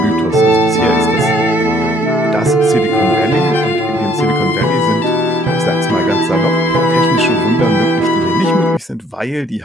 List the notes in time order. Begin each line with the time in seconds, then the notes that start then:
Already playing: E2 E3 B3 E4 G4 B5
0.11 E4
0.32 A2 C3 E3 A3 A4 A5, frame drum
0.73 E2 D4 A5, frame drum
0.96 E4
1.17 A2 F5, frame drum
1.40 E4, frame drum
1.49 E5
1.60 E2 E4
1.82 frame drum
2.03 C3 D4
2.25 E4
2.43 D3 C4 F4 A4, frame drum
2.60 G5
2.67 F5
2.89 A2 D4, frame drum
3.10 F4, frame drum
3.31 D3 A5, frame drum
3.54 F4 G5
3.66 F5
3.75 A2 F4, frame drum
3.97 A5, frame drum
4.17 D3 D4 C6
4.41 E4
4.60 E3 B3 E4 G4 B4 B5, frame drum
5.02 B2 D4 A5, frame drum
5.26 E4
5.46 E3 G5, frame drum
5.69 E4
5.89 B2 E4 B5
6.11 A5, frame drum
6.32 E3 D4 C6
6.53 E4
6.74 E3 B4 B5, frame drum
7.17 B2 D4 A5, frame drum
7.39 E4
7.59 E3 G5, frame drum
7.80 E4, frame drum
8.00 B2 E4 B5
8.22 B5, frame drum
8.43 E3 D4
8.66 E4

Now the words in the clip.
Mythos. Also bisher ist das das Silicon Valley und in dem Silicon Valley sind, ich sag's mal ganz salopp, technische Wunder möglich, die hier nicht möglich sind, weil die